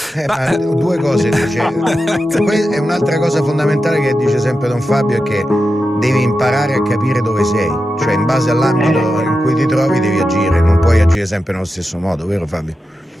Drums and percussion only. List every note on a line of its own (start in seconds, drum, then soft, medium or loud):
0.51 cabasa soft
0.82 cabasa medium
0.99 cabasa soft
1.13 cabasa soft
1.31 cabasa soft
1.44 cabasa medium
1.62 cabasa soft
1.76 cabasa soft
1.93 cabasa soft
2.07 cabasa medium
2.24 cabasa soft
2.38 cabasa soft
2.70 cabasa medium
2.87 cabasa soft
3.01 cabasa soft
3.32 cabasa medium
3.49 cabasa soft
3.63 cabasa soft
3.81 cabasa soft
3.94 cabasa medium
4.12 cabasa soft
4.26 cabasa soft
4.43 cabasa soft
4.57 cabasa medium
4.75 cabasa soft
4.89 cabasa soft
5.07 cabasa soft
5.20 cabasa medium
5.38 cabasa soft
5.51 cabasa soft
5.82 cabasa medium
6.00 cabasa soft
6.31 cabasa soft
6.45 cabasa medium
6.62 cabasa soft
6.65 cabasa soft
6.72 cabasa soft
6.76 cabasa soft
6.82 cabasa soft
6.86 cabasa soft
6.93 cabasa soft
7.07 cabasa medium
7.25 cabasa soft
7.38 cabasa soft
7.56 cabasa soft
7.59 cabasa soft
7.65 cabasa soft
7.70 cabasa medium
7.80 cabasa soft
7.87 cabasa soft
8.01 cabasa soft
8.31 cabasa medium
8.49 cabasa soft
8.80 cabasa soft
8.95 cabasa medium
9.12 cabasa soft
9.25 cabasa soft
9.43 cabasa soft
9.57 cabasa soft
9.63 cabasa soft
9.67 cabasa soft
9.75 cabasa medium
9.78 cabasa medium
9.84 cabasa medium
9.89 cabasa soft
10.06 cabasa soft
10.20 cabasa medium
10.37 cabasa soft
10.51 cabasa soft
10.82 cabasa medium
11.00 cabasa soft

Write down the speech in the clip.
Eh, Ma, ma eh, due cose dice. Que- è un'altra cosa fondamentale che dice sempre Don Fabio è che devi imparare a capire dove sei, cioè in base all'ambito Eh. in cui ti trovi devi agire, non puoi agire sempre nello stesso modo, vero Fabio?